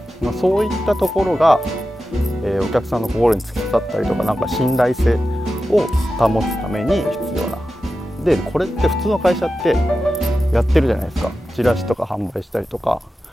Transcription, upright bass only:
0.23 D2
1.18 A1
2.14 D2
3.09 A1
4.04 A1
4.99 D2
5.93 G1
6.88 D2
7.83 G1
8.78 D2
9.73 D2
10.21 C#2
10.69 D2
11.16 E2
11.64 F#2

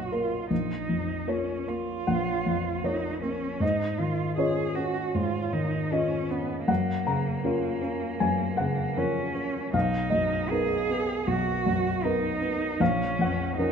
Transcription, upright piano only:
Already playing: B1 F#2 A#2 A#3 D#4 B4 C#5 D#5
0.11 A#3 A#4
0.50 A#1
0.89 F2
1.27 A#3 F4 C#5
1.67 A#3
2.07 A#1 F#5
2.46 F2
2.83 F3 A#3 C#5
3.21 A#3
3.60 G#2 D#5
3.99 D#3
4.38 C#4 F4 C#5 D#5
4.76 C#4
5.14 G#2
5.53 D#3
5.92 C#4 F4 D#5
6.31 C#4
6.68 F#2 F#5
7.07 C#3 A#5
7.44 C#4 F4 A#4
7.82 C#4
8.20 F#2 G#5
8.57 C#3 F#5
8.97 F3 C#4 A#4
9.35 C#4
9.73 B1 F5
10.10 F#2 D#5
10.51 B3 D#4 A#4
10.89 B3
11.27 B1
11.66 F#2
12.04 B3 D#4 A#4
12.41 B3
12.80 A#1 F5
13.19 F2 F#5
13.58 F3 C#4 A#4

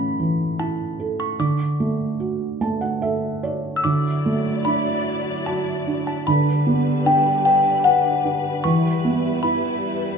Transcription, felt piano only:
Already playing: A2 E3 C#4
0.20 E3
0.59 E4
1.00 A4
1.39 D3
1.80 A3
2.20 F#4
2.61 A3 A5
2.81 F#5
3.02 A4 E5
3.43 C#5 D5
3.84 D3
4.26 A3
4.66 D4
5.47 F#4
5.88 D4
6.28 D3
6.67 B3
7.06 D4
7.85 B4
8.25 D4
8.65 E3
9.05 B3
9.44 E4

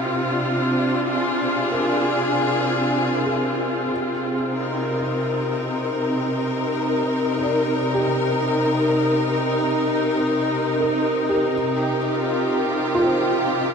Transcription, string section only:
Already playing: C3 C4 F4
0.25 D4
1.10 G#4
3.93 C3
4.51 D#4 A#4
11.75 G4
12.14 F4

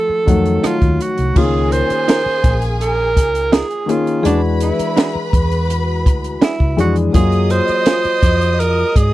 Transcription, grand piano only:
Already playing: D#3 F3 F#3 A3
0.26 D#3 F#3 A3 F#5
1.34 D#3 A#3 C#4 F4
3.86 D#3 A#3 C#4 G#4
4.23 E3 G#3 D4 F#4
6.77 E3 G#3 D4 G#4
7.13 F#3 A#3 F4 G#4

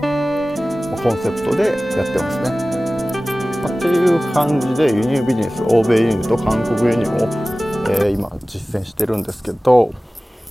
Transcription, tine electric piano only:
0.55 G3 B3 C4 A4
1.23 G3 B3 C4 A4
1.50 G3 B3 C4 A4
1.90 G3 B3 C4 A4
2.31 G3 B3 C4 D4
2.71 G3 B3 C4 B4
3.40 G3 B3 C4 F#4
3.67 G3 B3 C4 A4
4.07 G3 B3 C4 A4
4.48 G3 B3 C4 E4
4.61 A3 B3 F#4 G4
5.56 F#3 A3 B3 A4
5.83 A3 B3 F#4 G4
6.23 F#3 A3 B3 F#4
6.64 A3 B3 F#4 G4
7.04 A3 B3 F#4 G4
7.72 F#3 A3 B3 G4
7.99 G3 A3 B3

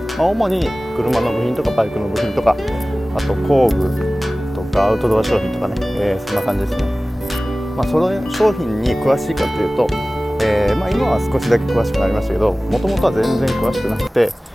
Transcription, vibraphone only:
0.11 G4
3.19 F#4
3.45 E4
3.72 F#4
3.97 A4
4.24 F#4
7.33 D4
7.84 B3
8.26 D4

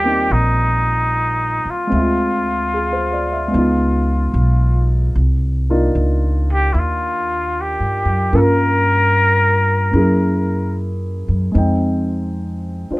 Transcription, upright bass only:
Already playing: D#2
0.30 A#1
1.65 muted upright bass stroke
1.92 D2
3.54 C#2
4.34 B1
5.16 C2
5.95 C#2
6.74 D#2
7.80 G2
8.05 F#2
8.33 G2
9.93 F#2
11.28 F#2
11.55 F2
12.91 muted upright bass stroke

